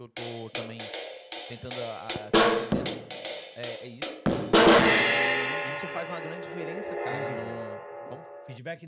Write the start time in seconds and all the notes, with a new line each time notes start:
0.17 open hi-hat
0.55 closed hi-hat
0.79 open hi-hat
0.93 open hi-hat
1.32 open hi-hat
1.70 open hi-hat
2.09 closed hi-hat
2.33 snare, open hi-hat
2.47 open hi-hat
2.72 kick
2.86 closed hi-hat
3.10 open hi-hat
3.25 open hi-hat
3.63 open hi-hat
4.02 closed hi-hat
4.26 kick, open hi-hat
4.53 snare
4.67 snare
4.79 kick, crash
5.05 cymbal swell